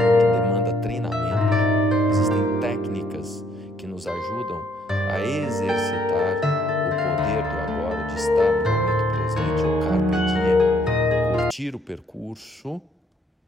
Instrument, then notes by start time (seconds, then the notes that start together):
harp
Already playing: A#2 A#3 C4 D4 A#4 D5
0.00 F5
1.12 E5
1.31 G#2
1.36 C4
1.41 D#4
1.48 G4
1.52 D5
1.91 C5
2.10 G2
2.16 A#3
2.21 F4
2.31 G4
4.07 C5
4.89 G2 D5
5.16 A4
5.42 A#3
5.68 A4 G5
5.93 A#4
6.19 A4
6.42 D3 E5
6.69 A4
6.91 C4
6.98 F5
7.18 D2
7.44 A4
7.67 A3
7.91 A4
8.16 A#4
8.40 A4
8.65 A2 C5
8.88 A4
9.13 C4
9.36 D#2 C#5
9.64 G#4
9.88 F#3
10.13 G#4 F#5
10.35 A#4
10.60 G#4
10.86 A#2 D#5
11.11 G#4
11.34 F4
11.38 F5